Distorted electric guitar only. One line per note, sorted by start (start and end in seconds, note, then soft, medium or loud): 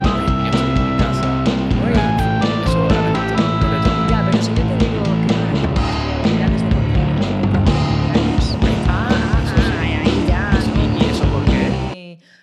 0.03 0.26 C3 loud
0.03 0.27 G3 loud
0.03 0.29 C4 loud
0.28 0.50 C3 medium
0.28 0.51 G3 medium
0.28 0.53 C4 medium
0.51 0.75 C3 medium
0.51 0.76 G3 medium
0.51 0.78 C4 loud
0.76 0.98 C3 medium
0.76 0.99 G3 medium
0.76 1.00 C4 medium
0.99 1.21 C3 loud
0.99 1.23 G3 loud
0.99 1.24 C4 loud
1.23 1.46 C3 medium
1.23 1.46 G3 loud
1.23 1.49 C4 medium
1.47 1.69 C3 medium
1.47 1.70 G3 medium
1.47 1.72 C4 loud
1.70 1.93 C3 medium
1.70 1.94 G3 medium
1.70 1.95 C4 loud
1.94 2.16 A2 loud
1.94 2.18 E3 medium
1.94 2.18 A3 loud
2.17 2.40 A2 medium
2.17 2.40 E3 medium
2.17 2.41 A3 medium
2.41 2.65 A2 medium
2.41 2.66 E3 medium
2.41 2.67 A3 medium
2.66 2.86 A2 medium
2.66 2.88 E3 medium
2.66 2.89 A3 loud
2.87 3.11 A2 medium
2.87 3.12 E3 loud
2.87 3.14 A3 loud
3.12 3.35 A2 medium
3.12 3.37 E3 medium
3.12 3.38 A3 loud
3.36 3.59 A2 medium
3.36 3.60 E3 medium
3.36 3.62 A3 medium
3.60 3.83 A2 medium
3.60 3.84 E3 loud
3.60 3.85 A3 loud
3.84 4.07 A2 loud
3.84 4.08 E3 loud
3.84 4.09 A3 loud
4.08 4.32 A2 medium
4.08 4.34 E3 medium
4.08 4.35 A3 medium
4.33 4.57 A2 medium
4.33 4.58 E3 medium
4.33 4.58 A3 medium
4.58 4.81 A2 medium
4.58 4.81 E3 medium
4.58 4.82 A3 loud
4.82 5.04 A2 loud
4.82 5.06 E3 loud
4.82 5.06 A3 loud
5.05 5.27 A2 medium
5.05 5.29 E3 medium
5.05 5.29 A3 loud
5.28 5.50 A2 medium
5.28 5.52 E3 medium
5.28 5.53 A3 loud
5.51 5.74 A2 medium
5.51 5.75 E3 loud
5.51 5.76 A3 loud
5.75 6.23 D2 loud
5.75 6.22 A2 loud
5.75 6.24 D3 loud
6.23 6.71 A2 medium
6.23 6.72 E3 medium
6.23 6.72 A3 medium
6.72 6.91 D2 medium
6.72 6.91 A2 medium
6.96 7.18 D2 loud
6.96 7.19 A2 loud
6.96 7.19 D3 loud
7.18 7.65 G2 medium
7.18 7.67 D3 medium
7.18 7.67 G3 loud
7.66 8.13 D2 loud
7.66 7.94 A2 loud
7.71 7.90 D3 loud
7.90 8.19 D3 medium
7.96 8.15 A2 medium
8.14 8.60 D2 medium
8.14 8.42 A2 loud
8.19 8.38 D3 loud
8.38 8.64 D3 medium
8.43 8.62 A2 medium
8.61 8.89 D2 medium
8.61 8.88 A2 medium
8.66 8.84 D3 loud
8.85 9.09 A2 medium
8.85 9.11 D3 loud
8.90 9.07 D2 medium
9.08 9.55 D2 medium
9.08 9.35 A2 medium
9.13 9.31 D3 medium
9.32 9.59 D3 medium
9.36 9.57 A2 medium
9.56 10.02 D2 loud
9.56 9.84 A2 loud
9.61 9.79 D3 loud
9.80 10.07 D3 medium
9.85 10.05 A2 medium
10.04 10.49 D2 loud
10.04 10.32 A2 medium
10.09 10.27 D3 loud
10.28 10.54 D3 medium
10.33 10.52 A2 medium
10.50 10.78 D2 medium
10.50 10.76 A2 medium
10.55 10.73 D3 medium
10.74 10.99 A2 medium
10.74 11.01 D3 loud
10.79 10.96 D2 medium
10.97 11.45 D2 medium
10.97 11.25 A2 medium
11.02 11.20 D3 medium
11.21 11.45 D3 medium
11.26 11.47 A2 medium
11.45 11.91 C3 medium
11.45 11.73 G3 loud
11.50 11.68 C4 loud
11.69 11.94 C4 medium
11.74 11.93 G3 medium